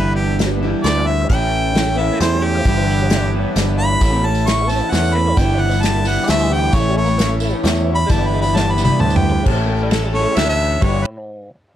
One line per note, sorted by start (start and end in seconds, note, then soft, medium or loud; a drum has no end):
0.00 0.73 G1 loud
0.00 0.39 G2 medium
0.00 0.40 D3 medium
0.00 0.38 E3 medium
0.00 0.39 G3 medium
0.00 0.40 B3 medium
0.00 1.29 B3 medium
0.00 1.30 D4 medium
0.00 0.42 E4 medium
0.00 1.29 E4 medium
0.00 1.29 G4 medium
0.00 0.15 B4 medium
0.16 0.38 G4 medium
0.39 0.62 E3 medium
0.39 0.63 G3 medium
0.39 0.63 B3 medium
0.39 0.61 E4 medium
0.39 snare medium
0.39 closed hi-hat medium
0.63 1.29 G2 medium
0.63 1.28 D3 medium
0.63 0.84 E3 soft
0.63 0.85 G3 soft
0.63 0.85 B3 medium
0.63 0.85 E4 medium
0.84 1.24 D2 loud
0.84 1.31 E3 medium
0.84 1.31 G3 medium
0.84 1.31 B3 medium
0.84 1.32 E4 medium
0.84 1.08 D5 loud
0.84 snare medium
0.84 closed hi-hat medium
1.07 1.29 E5 medium
1.29 2.09 A1 loud
1.29 1.76 A2 medium
1.29 1.75 E3 medium
1.29 2.65 A3 medium
1.29 1.75 A3 medium
1.29 2.65 C#4 medium
1.29 1.76 C#4 medium
1.29 2.65 E4 medium
1.29 1.78 E4 medium
1.29 2.66 A4 medium
1.29 2.00 G5 medium
1.29 kick loud
1.29 closed hi-hat medium
1.75 2.20 E3 medium
1.75 2.20 A3 medium
1.75 2.21 C#4 medium
1.75 2.22 E4 medium
1.75 snare medium
1.75 closed hi-hat medium
1.97 2.65 A2 medium
1.97 2.66 E3 medium
1.97 2.65 A3 medium
1.97 2.65 C#4 medium
1.97 2.68 E4 medium
1.97 2.20 E5 medium
2.20 2.60 E2 loud
2.20 2.66 E3 medium
2.20 2.66 A3 medium
2.20 2.67 C#4 medium
2.20 2.67 E4 medium
2.20 2.46 C5 medium
2.20 snare medium
2.20 closed hi-hat medium
2.45 3.32 G4 loud
2.65 3.45 G1 medium
2.65 3.11 G2 medium
2.65 3.11 D3 medium
2.65 3.09 E3 medium
2.65 3.10 G3 medium
2.65 4.01 B3 medium
2.65 3.11 B3 medium
2.65 4.01 D4 medium
2.65 4.01 E4 medium
2.65 3.12 E4 medium
2.65 4.01 G4 medium
2.65 kick loud
2.65 closed hi-hat medium
3.10 3.55 E3 medium
3.10 3.56 G3 medium
3.10 3.57 B3 medium
3.10 3.59 E4 medium
3.10 snare medium
3.10 closed hi-hat medium
3.34 4.02 G2 medium
3.34 4.00 D3 medium
3.34 4.01 E3 medium
3.34 4.01 G3 medium
3.34 4.01 B3 medium
3.34 4.03 E4 medium
3.55 3.96 G1 loud
3.55 4.01 E3 medium
3.55 4.01 G3 medium
3.55 4.02 B3 medium
3.55 4.02 E4 medium
3.55 snare medium
3.55 closed hi-hat medium
3.79 4.28 B5 loud
4.00 4.80 A1 loud
4.00 4.46 A2 medium
4.00 4.44 E3 medium
4.00 4.44 A3 medium
4.00 5.37 A3 medium
4.00 4.45 C#4 medium
4.00 5.37 C#4 medium
4.00 4.47 E4 medium
4.00 5.38 A4 medium
4.00 kick loud
4.00 closed hi-hat medium
4.00 tambourine medium
4.04 5.38 E4 medium
4.26 4.50 A5 medium
4.35 tambourine medium
4.44 4.91 E3 medium
4.44 4.90 A3 medium
4.44 4.91 C#4 medium
4.44 4.92 E4 medium
4.44 4.71 C#6 medium
4.44 snare medium
4.44 closed hi-hat medium
4.69 5.36 A2 medium
4.69 5.37 E3 medium
4.69 5.37 A3 medium
4.69 5.37 C#4 medium
4.69 5.39 E4 medium
4.69 4.93 A5 medium
4.69 tambourine medium
4.91 5.32 E2 loud
4.91 5.38 E3 medium
4.91 5.37 A3 medium
4.91 5.38 C#4 medium
4.91 5.39 E4 medium
4.91 5.17 F#5 medium
4.91 snare medium
4.91 closed hi-hat medium
4.91 tambourine soft
5.05 tambourine medium
5.15 5.40 B5 medium
5.37 6.17 G1 medium
5.37 5.83 G2 medium
5.37 5.83 D3 medium
5.37 5.82 E3 medium
5.37 5.82 G3 medium
5.37 5.83 B3 medium
5.37 6.74 B3 medium
5.37 6.73 D4 medium
5.37 5.84 E4 loud
5.37 6.71 E4 medium
5.37 6.74 G4 medium
5.37 5.63 G5 medium
5.37 kick loud
5.37 closed hi-hat medium
5.37 tambourine medium
5.61 5.84 F#5 medium
5.71 tambourine medium
5.82 6.27 E3 medium
5.82 6.27 G3 medium
5.82 6.28 B3 medium
5.82 6.30 E4 medium
5.82 6.09 A5 medium
5.82 snare medium
5.82 closed hi-hat medium
6.04 6.73 G2 medium
6.04 6.72 D3 medium
6.04 6.73 E3 medium
6.04 6.73 G3 medium
6.04 6.72 B3 medium
6.04 6.76 E4 medium
6.04 6.29 F#5 medium
6.04 tambourine medium
6.28 6.68 D2 loud
6.28 6.51 E3 medium
6.28 6.50 G3 medium
6.28 6.49 B3 medium
6.28 6.48 E4 medium
6.28 6.54 E5 loud
6.28 snare medium
6.28 closed hi-hat medium
6.28 tambourine soft
6.39 tambourine medium
6.49 6.71 E3 soft
6.49 6.73 G3 soft
6.49 6.73 B3 soft
6.49 6.72 E4 soft
6.49 6.76 G5 loud
6.72 7.52 A1 loud
6.72 7.18 A2 medium
6.72 7.17 E3 medium
6.72 7.17 A3 medium
6.72 8.08 A3 medium
6.72 8.08 C#4 medium
6.72 7.18 C#4 loud
6.72 8.08 E4 medium
6.72 7.20 E4 loud
6.72 8.08 A4 medium
6.72 6.96 C#5 loud
6.72 kick loud
6.72 closed hi-hat medium
6.72 tambourine loud
6.97 7.32 C#5 medium
7.06 tambourine medium
7.17 7.63 E3 medium
7.17 7.62 A3 medium
7.17 7.63 C#4 medium
7.17 7.65 E4 medium
7.17 snare medium
7.17 closed hi-hat medium
7.40 8.09 A2 medium
7.40 8.10 E3 medium
7.40 8.09 A3 medium
7.40 8.08 C#4 medium
7.40 8.12 E4 medium
7.40 tambourine loud
7.63 8.04 E2 loud
7.63 8.08 E3 medium
7.63 8.09 A3 medium
7.63 8.09 C#4 medium
7.63 8.10 E4 medium
7.63 snare medium
7.63 closed hi-hat medium
7.63 tambourine soft
7.75 tambourine medium
7.95 8.10 B5 loud
8.09 8.89 G1 loud
8.09 8.54 G2 medium
8.09 8.54 D3 medium
8.09 8.52 E3 medium
8.09 8.53 G3 medium
8.09 8.54 B3 medium
8.09 9.45 B3 medium
8.09 9.45 D4 medium
8.09 8.55 E4 loud
8.09 9.44 E4 medium
8.09 9.45 G4 medium
8.09 8.29 A5 medium
8.09 kick loud
8.09 closed hi-hat medium
8.09 tambourine medium
8.27 8.41 B5 medium
8.42 8.58 B5 loud
8.42 tambourine medium
8.54 8.77 E3 medium
8.54 8.77 G3 medium
8.54 8.77 B3 medium
8.54 8.76 E4 medium
8.54 8.73 A5 medium
8.54 snare medium
8.72 8.84 B5 medium
8.77 9.44 D3 medium
8.77 8.98 E3 soft
8.77 8.99 G3 soft
8.77 9.00 B3 medium
8.77 9.00 E4 soft
8.77 tambourine loud
8.81 9.46 G2 medium
8.81 9.02 B5 loud
8.81 high tom medium
8.89 tambourine soft
8.99 9.40 D2 loud
8.99 9.44 E3 medium
8.99 9.45 G3 medium
8.99 9.46 B3 medium
8.99 9.46 E4 medium
8.99 9.17 A5 loud
8.99 mid tom medium
8.99 tambourine soft
9.10 tambourine medium
9.16 9.45 G5 loud
9.16 mid tom loud
9.44 10.25 A1 medium
9.44 9.90 A2 medium
9.44 9.90 E3 medium
9.44 10.80 A3 medium
9.44 9.90 A3 medium
9.44 10.80 C#4 medium
9.44 9.90 C#4 medium
9.44 10.80 E4 medium
9.44 10.80 A4 medium
9.44 9.91 A4 medium
9.44 kick loud
9.44 crash medium
9.90 10.13 E3 medium
9.90 10.14 A3 medium
9.90 10.12 C#4 medium
9.90 10.12 A4 medium
9.90 snare medium
9.90 ride medium
10.13 10.80 A2 medium
10.13 10.81 E3 medium
10.13 10.34 A3 soft
10.13 10.35 C#4 soft
10.13 10.36 A4 medium
10.13 10.38 C#5 medium
10.34 10.76 D2 loud
10.34 10.81 E3 medium
10.34 10.81 A3 medium
10.34 10.82 C#4 medium
10.34 10.81 A4 medium
10.34 10.48 E5 loud
10.34 snare medium
10.34 ride medium
10.49 10.84 E5 loud
10.80 11.06 G1 loud
10.80 11.06 G2 medium
10.80 11.06 D3 medium
10.80 11.06 E3 medium
10.80 11.06 G3 medium
10.80 11.06 B3 medium
10.80 11.06 D4 medium
10.80 11.06 E4 medium
10.80 11.06 G4 medium
10.80 11.06 C#5 medium
10.80 kick loud
10.80 ride medium